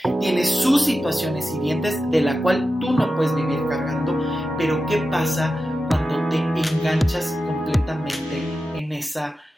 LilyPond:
<<
  \new Staff \with { instrumentName = "Analog synth pad" } { \time 4/4 \key gis \minor \tempo 4 = 82 <fis b gis'>1 | <dis cis' ais'>1 | <e dis' gis'>1 | }
  \new Staff \with { instrumentName = "Grand piano" } { \time 4/4 \key gis \minor <fis b dis' gis'>1 | <dis b cis' ais'>1 | <e b dis' gis'>1 | }
  \new DrumStaff \with { instrumentName = "Drums" } \drummode { \time 4/4 r4 r4 r4 r4 | r4 r4 r4 r4 | bd4 hc8 bd8 r8 bd8 hc4 | }
>>